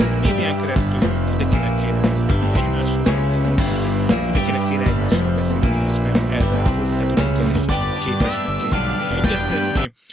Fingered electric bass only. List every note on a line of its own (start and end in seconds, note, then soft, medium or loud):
0.00 0.24 A#1 medium
0.25 0.73 G2 loud
0.77 1.00 G1 medium
1.03 1.51 F1 medium
1.53 2.26 A#1 medium
2.29 2.54 G1 loud
2.55 3.03 C2 medium
3.07 3.55 C#2 loud
3.58 4.06 G1 loud
4.11 4.34 A#1 loud
4.35 4.83 G2 loud
4.86 5.10 G1 medium
5.12 5.59 F1 medium
5.63 6.36 A#1 loud
6.40 6.64 G1 loud
6.67 7.14 C2 medium
7.18 7.66 C#2 medium
7.69 7.89 G1 medium
8.07 8.28 G2 medium
8.48 8.57 G1 medium
8.72 8.92 B1 medium
9.10 9.50 E1 loud
9.49 9.69 G2 medium
9.76 9.85 G1 medium